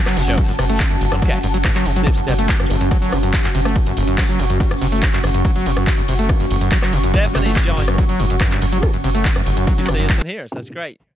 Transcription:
Already playing: C#4 F#4 F#5 A5
0.06 F#3, cross-stick, clap, closed hi-hat, ride
0.17 F#1 B2, open hi-hat, ride
0.27 F#1 F#2, closed hi-hat, ride
0.38 F#2, kick, closed hi-hat, ride
0.48 F#1 F#2, closed hi-hat, ride
0.59 F#1 C3, cross-stick, open hi-hat, ride
0.69 F#1 A3, closed hi-hat, ride
0.80 F#2, kick, clap, closed hi-hat, ride
0.91 F#2, closed hi-hat, ride
1.01 F#1, open hi-hat, ride
1.12 F#1 F#2, cross-stick, closed hi-hat, ride
1.22 F#3, kick, closed hi-hat, ride
1.33 F#1 F#3, closed hi-hat, ride
1.43 F#1 G2, open hi-hat, ride
1.54 F#1 F#3, closed hi-hat, ride
1.64 A2, kick, cross-stick, clap, closed hi-hat, ride
1.75 F#3, clap, closed hi-hat, ride
1.85 F#1 C3, open hi-hat, ride
1.96 F#1 F#3, closed hi-hat, ride
2.07 F#2, kick, cross-stick, closed hi-hat, ride
2.17 F#1 F#2, closed hi-hat, ride
2.28 F#1 C3, open hi-hat, ride
2.38 F#1 A3, closed hi-hat, ride
2.49 F#2, kick, clap, closed hi-hat, ride
2.60 F#2, cross-stick, closed hi-hat, ride
2.70 F#1, open hi-hat, ride
2.81 F#1 F#2, closed hi-hat, ride
2.91 F#3 C#6, kick, closed hi-hat, ride
3.02 F#1 F#3, open hi-hat, ride
3.12 F#1 B2, cross-stick, open hi-hat, ride
3.23 F#1 F#2, closed hi-hat, ride
3.33 kick, clap, closed hi-hat, ride
3.44 F#2, clap, closed hi-hat, ride
3.55 F#1 C3, open hi-hat, ride
3.65 F#1 A3, cross-stick, closed hi-hat, ride
3.76 F#2, kick, closed hi-hat, ride
3.86 F#1 F#2, closed hi-hat, ride
3.97 F#1, open hi-hat, ride
4.08 F#1 F#2, closed hi-hat, ride
4.18 F#3, kick, cross-stick, clap, closed hi-hat, ride
4.29 F#3, closed hi-hat, ride
4.39 F#1 B2, open hi-hat, ride
4.50 F#1 F#2, closed hi-hat, ride
4.60 F#2, kick, closed hi-hat, ride
4.71 F#1 F#2, cross-stick, closed hi-hat, ride
4.81 F#1 C3, open hi-hat, ride
4.92 F#1 A3, closed hi-hat, ride
5.02 F#2, kick, clap, closed hi-hat, ride
5.13 F#2, clap, closed hi-hat, ride
5.24 F#1, cross-stick, open hi-hat, ride
5.34 F#1 F#2, closed hi-hat, ride
5.45 F#3, kick, closed hi-hat, ride
5.55 F#1 F#3, closed hi-hat, ride
5.66 F#1 B2, open hi-hat, ride
5.77 F#1 F#2, cross-stick, closed hi-hat, ride
5.87 F#2, kick, clap, closed hi-hat, ride
5.98 F#2, closed hi-hat, ride
6.08 F#1 C3, open hi-hat, ride
6.19 F#1 A3, closed hi-hat, ride
6.29 F#2, kick, cross-stick, closed hi-hat, ride
6.40 F#1 F#2, open hi-hat, ride
6.50 F#1, open hi-hat, ride
6.61 F#1 F#2, closed hi-hat, ride
6.72 F#3, kick, clap, closed hi-hat, ride
6.82 F#3, cross-stick, clap, closed hi-hat, ride
6.93 F#1 B2, open hi-hat, ride
7.03 F#1 F#2, closed hi-hat, ride
7.14 F#2, kick, closed hi-hat, ride
7.25 F#1 F#2, closed hi-hat, ride
7.35 F#1 C3, cross-stick, open hi-hat, ride
7.46 F#1 A3, closed hi-hat, ride
7.56 F#2, kick, clap, closed hi-hat, ride
7.67 F#2, closed hi-hat, ride
7.77 F#1, open hi-hat, ride
7.88 F#1 F#2, cross-stick, closed hi-hat, ride
7.98 F#3, kick, closed hi-hat, ride
8.09 F#1 F#3, closed hi-hat, ride
8.19 F#1 F#2, open hi-hat, ride
8.30 F#1 F#2, closed hi-hat, ride
8.41 F#2, kick, cross-stick, clap, closed hi-hat, ride
8.51 G2, clap, closed hi-hat, ride
8.62 F#1 F#2, open hi-hat, ride
8.72 F#1 F#3, closed hi-hat, ride
8.83 F#2, kick, cross-stick, closed hi-hat, ride
8.93 F#1 F#2, closed hi-hat, ride
9.04 F#1 C3, open hi-hat, ride
9.15 F#1 A3, closed hi-hat, ride
9.25 F#2, kick, clap, closed hi-hat, ride
9.36 F#2, cross-stick, closed hi-hat, ride
9.46 F#1, open hi-hat, ride
9.57 F#1 F#2, closed hi-hat, ride
9.67 F#3, kick, closed hi-hat, ride
9.78 F#1 F#3, open hi-hat, ride
9.88 F#1 B2, cross-stick, open hi-hat, ride
9.99 F#1 F#2, closed hi-hat, ride
10.09 F#2, kick, clap, closed hi-hat, ride

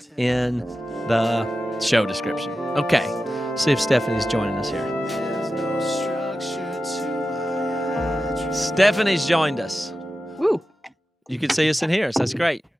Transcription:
0.57 F2 A3 F4 C5
0.91 G2
1.24 A2
1.89 A#2 A#3 D4 D5
2.23 D3
2.56 C3 F3 F4 D5
2.90 A#2
3.25 C3 A3 A4 C5
3.60 G2
3.96 A2 F4
4.33 D3
4.71 C3 G3 E4 E5
5.10 A#2
5.50 A2 C4 E5
5.91 G2
6.33 F2 C4 A4 F5

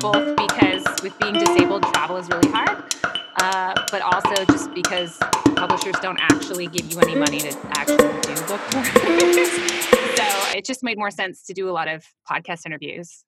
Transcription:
0.01 closed hi-hat
0.14 D4, claves, percussion blips
0.25 D4
0.38 percussion blips
0.49 closed hi-hat, percussion blips
0.62 percussion blips
0.73 claves
0.86 percussion blips
0.98 closed hi-hat
1.22 percussion blips
1.35 F4, claves
1.46 closed hi-hat, percussion blips
1.59 closed hi-hat, percussion blips
1.83 percussion blips
1.94 closed hi-hat, claves, percussion blips
2.31 percussion blips
2.43 closed hi-hat, percussion blips
2.56 claves
2.67 percussion blips
2.91 closed hi-hat
3.04 percussion blips
3.15 claves
3.39 closed hi-hat, percussion blips
3.52 closed hi-hat
3.77 claves, percussion blips
3.88 closed hi-hat
4.12 percussion blips
4.25 percussion blips
4.36 closed hi-hat, claves
4.49 percussion blips
4.85 closed hi-hat, percussion blips
4.97 claves
5.22 percussion blips
5.33 closed hi-hat, percussion blips
5.46 closed hi-hat, percussion blips
5.57 claves, percussion blips
5.70 percussion blips
5.81 closed hi-hat
5.94 percussion blips
6.18 claves
6.30 closed hi-hat, percussion blips
6.43 closed hi-hat
6.54 riser, cabasa
6.78 D2, closed hi-hat
6.91 cabasa
7.02 D2, cross-stick, cabasa
7.15 D4
7.27 D2, closed hi-hat
7.39 closed hi-hat, cabasa
7.51 cabasa
7.64 C2
7.75 D2, closed hi-hat
7.88 D1 D4, cabasa
7.99 D4, cross-stick, cabasa
8.12 C2
8.23 D2, closed hi-hat
8.36 cabasa
8.48 cabasa
8.72 D2, closed hi-hat
8.85 cabasa
8.96 D2, cross-stick, cabasa
9.09 F4
9.20 D2, closed hi-hat
9.33 closed hi-hat, cabasa
9.44 cabasa
9.57 C2
9.69 D2, closed hi-hat
9.81 D1, cabasa
9.93 cross-stick, cabasa
10.06 C2
10.17 D2, closed hi-hat
10.30 cabasa
10.41 cabasa

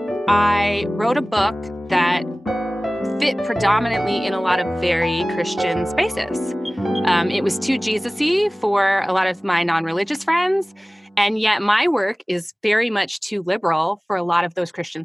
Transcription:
Already playing: A3 B3 D4 A4
0.08 F#4 G#4 D5
0.27 E2 G#3
0.81 E3 F#3 G#3 D4
1.36 D2
1.90 E3 F#3 B3 C4 D4
2.46 A1 A2 B4 C5 F#5
2.84 G4 C5 E5
3.00 G3 A3 C4
3.38 D5
3.55 B1 A4 E5
3.93 A4 D5 F#5
4.10 A3 B3 D4
4.49 B4 D5 F#5
4.65 E2
5.02 A5
5.19 F#3 G#3 D4 E4 G#5
5.58 A4 C5 F#5
5.75 D2
6.29 F#3 B3 C4 D4 E4
6.77 G2
6.82 F#3 A3 G5
6.90 B3

